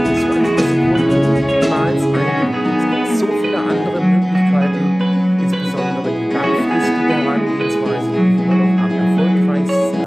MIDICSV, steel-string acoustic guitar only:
0, 0, Header, 1, 2, 480
1, 0, Start_track
1, 0, Key_signature, 4, "minor"
1, 0, Tempo, 520833
1, 51, Time_signature, 4, 2, 24, 8
1, 9255, End_track
2, 0, Start_track
2, 0, Title_t, "Steel-string acoustic guitar"
2, 0, Program_c, 0, 25
2, 38, Note_on_c, 0, 52, 76
2, 39, Note_on_c, 0, 56, 77
2, 43, Note_on_c, 0, 59, 83
2, 43, Note_on_c, 0, 64, 74
2, 47, Note_on_c, 0, 68, 91
2, 389, Note_off_c, 0, 68, 0
2, 399, Note_off_c, 0, 64, 0
2, 400, Note_on_c, 0, 68, 55
2, 402, Note_off_c, 0, 59, 0
2, 405, Note_off_c, 0, 52, 0
2, 406, Note_off_c, 0, 56, 0
2, 410, Note_on_c, 0, 64, 42
2, 413, Note_on_c, 0, 59, 38
2, 521, Note_off_c, 0, 59, 0
2, 521, Note_off_c, 0, 64, 0
2, 524, Note_on_c, 0, 52, 75
2, 526, Note_off_c, 0, 68, 0
2, 528, Note_on_c, 0, 56, 75
2, 532, Note_on_c, 0, 59, 85
2, 532, Note_on_c, 0, 64, 81
2, 536, Note_on_c, 0, 68, 79
2, 887, Note_off_c, 0, 68, 0
2, 888, Note_off_c, 0, 52, 0
2, 890, Note_off_c, 0, 56, 0
2, 892, Note_off_c, 0, 59, 0
2, 892, Note_off_c, 0, 64, 0
2, 898, Note_on_c, 0, 68, 46
2, 903, Note_on_c, 0, 64, 44
2, 911, Note_on_c, 0, 59, 45
2, 1015, Note_off_c, 0, 68, 0
2, 1018, Note_off_c, 0, 64, 0
2, 1022, Note_off_c, 0, 59, 0
2, 1022, Note_on_c, 0, 49, 62
2, 1029, Note_on_c, 0, 61, 71
2, 1030, Note_on_c, 0, 56, 68
2, 1032, Note_on_c, 0, 68, 78
2, 1033, Note_on_c, 0, 64, 76
2, 1125, Note_off_c, 0, 68, 0
2, 1134, Note_off_c, 0, 64, 0
2, 1136, Note_on_c, 0, 68, 62
2, 1137, Note_off_c, 0, 49, 0
2, 1141, Note_off_c, 0, 56, 0
2, 1141, Note_off_c, 0, 61, 0
2, 1145, Note_on_c, 0, 64, 50
2, 1151, Note_on_c, 0, 61, 45
2, 1250, Note_off_c, 0, 61, 0
2, 1255, Note_off_c, 0, 68, 0
2, 1256, Note_on_c, 0, 56, 54
2, 1257, Note_off_c, 0, 64, 0
2, 1261, Note_on_c, 0, 61, 63
2, 1268, Note_on_c, 0, 64, 63
2, 1275, Note_on_c, 0, 68, 73
2, 1476, Note_off_c, 0, 56, 0
2, 1479, Note_off_c, 0, 61, 0
2, 1481, Note_on_c, 0, 49, 93
2, 1482, Note_off_c, 0, 64, 0
2, 1482, Note_off_c, 0, 68, 0
2, 1487, Note_on_c, 0, 56, 79
2, 1490, Note_on_c, 0, 61, 95
2, 1493, Note_on_c, 0, 64, 93
2, 1493, Note_on_c, 0, 68, 93
2, 1712, Note_off_c, 0, 56, 0
2, 1716, Note_off_c, 0, 61, 0
2, 1718, Note_off_c, 0, 64, 0
2, 1723, Note_on_c, 0, 56, 62
2, 1725, Note_off_c, 0, 68, 0
2, 1727, Note_off_c, 0, 49, 0
2, 1727, Note_on_c, 0, 61, 73
2, 1729, Note_on_c, 0, 64, 72
2, 1736, Note_on_c, 0, 68, 70
2, 1835, Note_off_c, 0, 68, 0
2, 1846, Note_on_c, 0, 68, 65
2, 1848, Note_off_c, 0, 56, 0
2, 1850, Note_off_c, 0, 61, 0
2, 1851, Note_off_c, 0, 64, 0
2, 1861, Note_on_c, 0, 64, 56
2, 1864, Note_on_c, 0, 61, 46
2, 1970, Note_off_c, 0, 68, 0
2, 1973, Note_on_c, 0, 44, 68
2, 1976, Note_off_c, 0, 61, 0
2, 1977, Note_off_c, 0, 64, 0
2, 1979, Note_on_c, 0, 51, 67
2, 1980, Note_on_c, 0, 59, 71
2, 1981, Note_on_c, 0, 54, 70
2, 1984, Note_on_c, 0, 63, 68
2, 1985, Note_on_c, 0, 68, 77
2, 2189, Note_off_c, 0, 54, 0
2, 2194, Note_off_c, 0, 59, 0
2, 2198, Note_off_c, 0, 63, 0
2, 2200, Note_on_c, 0, 54, 47
2, 2205, Note_off_c, 0, 68, 0
2, 2205, Note_on_c, 0, 59, 44
2, 2209, Note_on_c, 0, 63, 50
2, 2213, Note_off_c, 0, 44, 0
2, 2216, Note_on_c, 0, 68, 48
2, 2217, Note_off_c, 0, 51, 0
2, 2312, Note_off_c, 0, 68, 0
2, 2320, Note_off_c, 0, 63, 0
2, 2323, Note_off_c, 0, 59, 0
2, 2323, Note_on_c, 0, 68, 49
2, 2327, Note_off_c, 0, 54, 0
2, 2332, Note_on_c, 0, 63, 38
2, 2334, Note_on_c, 0, 59, 37
2, 2341, Note_on_c, 0, 54, 40
2, 2430, Note_off_c, 0, 54, 0
2, 2437, Note_off_c, 0, 59, 0
2, 2437, Note_off_c, 0, 63, 0
2, 2437, Note_on_c, 0, 44, 68
2, 2440, Note_on_c, 0, 51, 67
2, 2441, Note_on_c, 0, 54, 66
2, 2442, Note_off_c, 0, 68, 0
2, 2448, Note_on_c, 0, 59, 64
2, 2448, Note_on_c, 0, 63, 65
2, 2453, Note_on_c, 0, 68, 72
2, 2668, Note_off_c, 0, 54, 0
2, 2678, Note_off_c, 0, 59, 0
2, 2679, Note_on_c, 0, 54, 52
2, 2684, Note_off_c, 0, 63, 0
2, 2686, Note_off_c, 0, 44, 0
2, 2687, Note_off_c, 0, 51, 0
2, 2689, Note_on_c, 0, 59, 51
2, 2690, Note_off_c, 0, 68, 0
2, 2695, Note_on_c, 0, 63, 54
2, 2701, Note_on_c, 0, 68, 55
2, 2794, Note_off_c, 0, 68, 0
2, 2799, Note_off_c, 0, 63, 0
2, 2805, Note_on_c, 0, 68, 48
2, 2806, Note_off_c, 0, 59, 0
2, 2807, Note_off_c, 0, 54, 0
2, 2810, Note_on_c, 0, 63, 44
2, 2817, Note_on_c, 0, 59, 38
2, 2821, Note_on_c, 0, 54, 33
2, 3034, Note_off_c, 0, 68, 0
2, 3040, Note_off_c, 0, 63, 0
2, 3045, Note_on_c, 0, 68, 47
2, 3048, Note_off_c, 0, 59, 0
2, 3051, Note_on_c, 0, 63, 45
2, 3052, Note_off_c, 0, 54, 0
2, 3059, Note_on_c, 0, 59, 42
2, 3063, Note_on_c, 0, 54, 41
2, 3267, Note_off_c, 0, 68, 0
2, 3272, Note_off_c, 0, 63, 0
2, 3277, Note_off_c, 0, 59, 0
2, 3278, Note_on_c, 0, 68, 50
2, 3283, Note_on_c, 0, 63, 44
2, 3285, Note_off_c, 0, 54, 0
2, 3288, Note_on_c, 0, 59, 41
2, 3296, Note_on_c, 0, 54, 40
2, 3397, Note_off_c, 0, 54, 0
2, 3401, Note_off_c, 0, 63, 0
2, 3401, Note_off_c, 0, 68, 0
2, 3402, Note_off_c, 0, 59, 0
2, 3403, Note_on_c, 0, 44, 60
2, 3406, Note_on_c, 0, 51, 66
2, 3408, Note_on_c, 0, 54, 67
2, 3412, Note_on_c, 0, 68, 68
2, 3413, Note_on_c, 0, 59, 71
2, 3413, Note_on_c, 0, 63, 76
2, 3508, Note_off_c, 0, 68, 0
2, 3519, Note_off_c, 0, 63, 0
2, 3519, Note_on_c, 0, 68, 40
2, 3526, Note_off_c, 0, 59, 0
2, 3529, Note_off_c, 0, 44, 0
2, 3530, Note_on_c, 0, 63, 36
2, 3531, Note_off_c, 0, 51, 0
2, 3532, Note_off_c, 0, 54, 0
2, 3537, Note_on_c, 0, 59, 33
2, 3543, Note_on_c, 0, 54, 34
2, 3628, Note_off_c, 0, 59, 0
2, 3635, Note_off_c, 0, 54, 0
2, 3639, Note_on_c, 0, 59, 53
2, 3647, Note_off_c, 0, 63, 0
2, 3647, Note_on_c, 0, 61, 50
2, 3648, Note_off_c, 0, 68, 0
2, 3651, Note_on_c, 0, 66, 55
2, 3655, Note_on_c, 0, 71, 51
2, 3874, Note_off_c, 0, 59, 0
2, 3877, Note_off_c, 0, 61, 0
2, 3883, Note_off_c, 0, 66, 0
2, 3884, Note_off_c, 0, 71, 0
2, 3885, Note_on_c, 0, 59, 68
2, 3888, Note_on_c, 0, 61, 64
2, 3894, Note_on_c, 0, 66, 72
2, 3895, Note_on_c, 0, 71, 81
2, 4115, Note_off_c, 0, 59, 0
2, 4121, Note_off_c, 0, 61, 0
2, 4126, Note_off_c, 0, 66, 0
2, 4127, Note_on_c, 0, 59, 51
2, 4130, Note_off_c, 0, 71, 0
2, 4132, Note_on_c, 0, 61, 53
2, 4137, Note_on_c, 0, 66, 52
2, 4141, Note_on_c, 0, 71, 58
2, 4234, Note_off_c, 0, 71, 0
2, 4242, Note_off_c, 0, 66, 0
2, 4245, Note_on_c, 0, 71, 45
2, 4250, Note_off_c, 0, 61, 0
2, 4251, Note_off_c, 0, 59, 0
2, 4253, Note_on_c, 0, 66, 39
2, 4261, Note_on_c, 0, 61, 39
2, 4355, Note_off_c, 0, 61, 0
2, 4360, Note_off_c, 0, 66, 0
2, 4360, Note_on_c, 0, 59, 67
2, 4364, Note_off_c, 0, 71, 0
2, 4366, Note_on_c, 0, 61, 71
2, 4372, Note_on_c, 0, 66, 62
2, 4375, Note_on_c, 0, 71, 71
2, 4590, Note_off_c, 0, 59, 0
2, 4593, Note_off_c, 0, 61, 0
2, 4601, Note_on_c, 0, 59, 52
2, 4602, Note_off_c, 0, 66, 0
2, 4605, Note_on_c, 0, 61, 51
2, 4606, Note_off_c, 0, 71, 0
2, 4613, Note_on_c, 0, 66, 56
2, 4617, Note_on_c, 0, 71, 51
2, 4713, Note_off_c, 0, 71, 0
2, 4720, Note_off_c, 0, 66, 0
2, 4724, Note_on_c, 0, 71, 51
2, 4729, Note_off_c, 0, 59, 0
2, 4731, Note_off_c, 0, 61, 0
2, 4731, Note_on_c, 0, 66, 44
2, 4740, Note_on_c, 0, 61, 33
2, 4951, Note_off_c, 0, 71, 0
2, 4959, Note_off_c, 0, 66, 0
2, 4962, Note_on_c, 0, 71, 61
2, 4964, Note_off_c, 0, 61, 0
2, 4970, Note_on_c, 0, 66, 49
2, 4975, Note_on_c, 0, 61, 48
2, 5191, Note_off_c, 0, 71, 0
2, 5202, Note_on_c, 0, 71, 61
2, 5206, Note_off_c, 0, 66, 0
2, 5210, Note_off_c, 0, 61, 0
2, 5217, Note_on_c, 0, 66, 55
2, 5221, Note_on_c, 0, 61, 42
2, 5307, Note_off_c, 0, 61, 0
2, 5309, Note_off_c, 0, 66, 0
2, 5312, Note_on_c, 0, 59, 76
2, 5314, Note_off_c, 0, 71, 0
2, 5318, Note_on_c, 0, 61, 78
2, 5320, Note_on_c, 0, 66, 87
2, 5325, Note_on_c, 0, 71, 84
2, 5426, Note_off_c, 0, 71, 0
2, 5434, Note_off_c, 0, 66, 0
2, 5438, Note_on_c, 0, 71, 52
2, 5441, Note_off_c, 0, 61, 0
2, 5444, Note_off_c, 0, 59, 0
2, 5446, Note_on_c, 0, 66, 46
2, 5452, Note_on_c, 0, 61, 40
2, 5562, Note_off_c, 0, 61, 0
2, 5562, Note_on_c, 0, 56, 65
2, 5566, Note_off_c, 0, 66, 0
2, 5566, Note_on_c, 0, 59, 70
2, 5567, Note_off_c, 0, 71, 0
2, 5570, Note_on_c, 0, 64, 65
2, 5572, Note_on_c, 0, 68, 60
2, 5799, Note_off_c, 0, 56, 0
2, 5803, Note_off_c, 0, 64, 0
2, 5805, Note_off_c, 0, 59, 0
2, 5805, Note_off_c, 0, 68, 0
2, 5809, Note_on_c, 0, 49, 70
2, 5810, Note_on_c, 0, 56, 72
2, 5814, Note_on_c, 0, 64, 69
2, 5816, Note_on_c, 0, 59, 77
2, 5816, Note_on_c, 0, 68, 75
2, 5911, Note_off_c, 0, 68, 0
2, 5921, Note_off_c, 0, 64, 0
2, 5922, Note_on_c, 0, 68, 52
2, 5930, Note_off_c, 0, 59, 0
2, 5932, Note_on_c, 0, 64, 43
2, 5933, Note_off_c, 0, 49, 0
2, 5933, Note_off_c, 0, 56, 0
2, 5941, Note_on_c, 0, 59, 38
2, 6039, Note_off_c, 0, 59, 0
2, 6043, Note_on_c, 0, 56, 52
2, 6045, Note_off_c, 0, 64, 0
2, 6049, Note_off_c, 0, 68, 0
2, 6050, Note_on_c, 0, 59, 54
2, 6056, Note_on_c, 0, 64, 59
2, 6063, Note_on_c, 0, 68, 62
2, 6149, Note_off_c, 0, 68, 0
2, 6155, Note_off_c, 0, 64, 0
2, 6160, Note_on_c, 0, 68, 51
2, 6166, Note_on_c, 0, 64, 41
2, 6170, Note_off_c, 0, 56, 0
2, 6170, Note_off_c, 0, 59, 0
2, 6181, Note_on_c, 0, 59, 37
2, 6280, Note_off_c, 0, 59, 0
2, 6282, Note_off_c, 0, 64, 0
2, 6283, Note_off_c, 0, 68, 0
2, 6283, Note_on_c, 0, 49, 64
2, 6290, Note_on_c, 0, 56, 67
2, 6291, Note_on_c, 0, 59, 74
2, 6293, Note_on_c, 0, 64, 80
2, 6294, Note_on_c, 0, 68, 83
2, 6515, Note_off_c, 0, 56, 0
2, 6518, Note_off_c, 0, 59, 0
2, 6522, Note_off_c, 0, 64, 0
2, 6526, Note_on_c, 0, 56, 61
2, 6529, Note_off_c, 0, 68, 0
2, 6529, Note_on_c, 0, 59, 55
2, 6530, Note_off_c, 0, 49, 0
2, 6533, Note_on_c, 0, 64, 58
2, 6540, Note_on_c, 0, 68, 57
2, 6628, Note_off_c, 0, 68, 0
2, 6632, Note_off_c, 0, 64, 0
2, 6639, Note_on_c, 0, 68, 45
2, 6643, Note_off_c, 0, 59, 0
2, 6643, Note_on_c, 0, 64, 46
2, 6651, Note_off_c, 0, 56, 0
2, 6654, Note_on_c, 0, 59, 39
2, 6866, Note_off_c, 0, 68, 0
2, 6873, Note_off_c, 0, 64, 0
2, 6877, Note_on_c, 0, 68, 47
2, 6884, Note_off_c, 0, 59, 0
2, 6884, Note_on_c, 0, 64, 49
2, 6895, Note_on_c, 0, 59, 46
2, 7109, Note_off_c, 0, 68, 0
2, 7114, Note_off_c, 0, 64, 0
2, 7120, Note_on_c, 0, 68, 43
2, 7125, Note_on_c, 0, 64, 45
2, 7126, Note_off_c, 0, 59, 0
2, 7137, Note_on_c, 0, 59, 43
2, 7229, Note_off_c, 0, 59, 0
2, 7231, Note_on_c, 0, 49, 61
2, 7233, Note_off_c, 0, 64, 0
2, 7233, Note_off_c, 0, 68, 0
2, 7239, Note_on_c, 0, 56, 69
2, 7240, Note_on_c, 0, 59, 66
2, 7244, Note_on_c, 0, 64, 73
2, 7244, Note_on_c, 0, 68, 85
2, 7346, Note_off_c, 0, 68, 0
2, 7353, Note_off_c, 0, 64, 0
2, 7357, Note_on_c, 0, 68, 44
2, 7363, Note_off_c, 0, 49, 0
2, 7364, Note_on_c, 0, 64, 34
2, 7365, Note_off_c, 0, 59, 0
2, 7367, Note_off_c, 0, 56, 0
2, 7376, Note_on_c, 0, 59, 36
2, 7473, Note_off_c, 0, 64, 0
2, 7473, Note_on_c, 0, 56, 48
2, 7474, Note_off_c, 0, 59, 0
2, 7485, Note_on_c, 0, 59, 57
2, 7485, Note_on_c, 0, 64, 53
2, 7487, Note_off_c, 0, 68, 0
2, 7497, Note_on_c, 0, 68, 64
2, 7711, Note_off_c, 0, 64, 0
2, 7712, Note_off_c, 0, 56, 0
2, 7714, Note_off_c, 0, 59, 0
2, 7714, Note_off_c, 0, 68, 0
2, 7717, Note_on_c, 0, 49, 71
2, 7723, Note_on_c, 0, 56, 75
2, 7723, Note_on_c, 0, 64, 74
2, 7725, Note_on_c, 0, 59, 74
2, 7725, Note_on_c, 0, 68, 68
2, 7827, Note_off_c, 0, 68, 0
2, 7834, Note_off_c, 0, 64, 0
2, 7838, Note_on_c, 0, 68, 44
2, 7844, Note_off_c, 0, 59, 0
2, 7845, Note_on_c, 0, 64, 40
2, 7846, Note_off_c, 0, 49, 0
2, 7849, Note_off_c, 0, 56, 0
2, 7855, Note_on_c, 0, 59, 35
2, 7957, Note_off_c, 0, 59, 0
2, 7958, Note_off_c, 0, 64, 0
2, 7958, Note_on_c, 0, 56, 50
2, 7966, Note_off_c, 0, 68, 0
2, 7968, Note_on_c, 0, 59, 55
2, 7969, Note_on_c, 0, 64, 47
2, 7976, Note_on_c, 0, 68, 54
2, 8065, Note_off_c, 0, 68, 0
2, 8076, Note_off_c, 0, 64, 0
2, 8076, Note_on_c, 0, 68, 47
2, 8084, Note_off_c, 0, 59, 0
2, 8086, Note_off_c, 0, 56, 0
2, 8087, Note_on_c, 0, 64, 41
2, 8095, Note_on_c, 0, 59, 39
2, 8195, Note_off_c, 0, 59, 0
2, 8197, Note_off_c, 0, 64, 0
2, 8197, Note_on_c, 0, 49, 70
2, 8198, Note_off_c, 0, 68, 0
2, 8204, Note_on_c, 0, 56, 67
2, 8206, Note_on_c, 0, 59, 65
2, 8208, Note_on_c, 0, 64, 68
2, 8209, Note_on_c, 0, 68, 81
2, 8425, Note_off_c, 0, 56, 0
2, 8431, Note_off_c, 0, 59, 0
2, 8436, Note_off_c, 0, 64, 0
2, 8436, Note_on_c, 0, 56, 49
2, 8440, Note_off_c, 0, 68, 0
2, 8442, Note_on_c, 0, 59, 45
2, 8446, Note_off_c, 0, 49, 0
2, 8447, Note_on_c, 0, 64, 59
2, 8451, Note_on_c, 0, 68, 67
2, 8542, Note_off_c, 0, 68, 0
2, 8547, Note_off_c, 0, 64, 0
2, 8553, Note_on_c, 0, 68, 43
2, 8558, Note_on_c, 0, 64, 40
2, 8559, Note_off_c, 0, 59, 0
2, 8565, Note_off_c, 0, 56, 0
2, 8570, Note_on_c, 0, 59, 40
2, 8788, Note_off_c, 0, 68, 0
2, 8796, Note_off_c, 0, 64, 0
2, 8799, Note_on_c, 0, 68, 55
2, 8804, Note_off_c, 0, 59, 0
2, 8807, Note_on_c, 0, 64, 50
2, 8815, Note_on_c, 0, 59, 39
2, 9024, Note_off_c, 0, 68, 0
2, 9035, Note_off_c, 0, 64, 0
2, 9035, Note_on_c, 0, 68, 49
2, 9043, Note_off_c, 0, 59, 0
2, 9046, Note_on_c, 0, 64, 54
2, 9054, Note_on_c, 0, 59, 47
2, 9144, Note_off_c, 0, 59, 0
2, 9144, Note_off_c, 0, 64, 0
2, 9148, Note_on_c, 0, 49, 77
2, 9150, Note_off_c, 0, 68, 0
2, 9151, Note_on_c, 0, 56, 80
2, 9155, Note_on_c, 0, 59, 78
2, 9156, Note_on_c, 0, 64, 89
2, 9161, Note_on_c, 0, 68, 84
2, 9255, Note_off_c, 0, 49, 0
2, 9255, Note_off_c, 0, 56, 0
2, 9255, Note_off_c, 0, 59, 0
2, 9255, Note_off_c, 0, 64, 0
2, 9255, Note_off_c, 0, 68, 0
2, 9255, End_track
0, 0, End_of_file